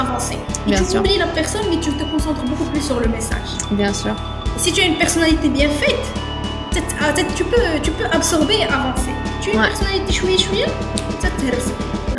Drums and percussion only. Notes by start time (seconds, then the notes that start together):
0.22 ride
0.49 snare, ride
0.77 kick, ride
1.06 kick, snare, crash
1.34 ride
1.62 snare, ride
1.90 ride
2.19 kick, snare, ride
2.46 ride
2.75 snare, ride
3.04 kick, ride
3.31 kick, snare, ride
3.60 ride
3.88 snare, ride
4.17 ride
4.46 kick, snare, ride
4.74 ride
5.02 snare, ride
5.30 kick, ride
5.59 kick, snare, crash
5.87 snare, ride
6.15 snare, ride
6.44 snare, ride
6.72 kick, snare, ride
7.01 snare, ride
7.29 snare, ride
7.57 kick, snare, ride
7.85 kick, snare, ride
8.13 snare, ride
8.41 snare, ride
8.69 snare, ride
8.97 kick, snare, ride
9.25 snare, ride
9.53 snare, ride
9.81 kick, snare, ride
10.09 kick, snare, crash
10.23 snare
10.38 snare
10.52 snare
10.67 snare
10.81 snare
10.95 snare
11.09 snare
11.23 kick, snare
11.38 snare
11.52 snare
11.66 snare
11.79 snare
11.94 snare
12.07 kick, snare